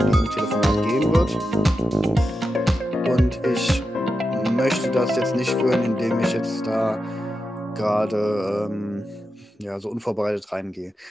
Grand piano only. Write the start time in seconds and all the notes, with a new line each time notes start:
Already playing: D#4 G#4 C5
0.51 D#4 G#4 C5
0.77 D#4 G#4 C5
2.17 A#3 C#4 F4 C5
2.55 A#3 C#4 F4 C5
2.93 A#3 C#4 F4 D#5
3.44 A#3 C#4 F4 C5
3.94 G3 C4 E4 C5
4.58 G3 C4 E4 C5
4.96 G3 C4 E4 C5
5.47 G3 C4 E4 G4
6.11 G3 C4 E4 C5
6.21 A#3 C#4 F4
6.25 C#5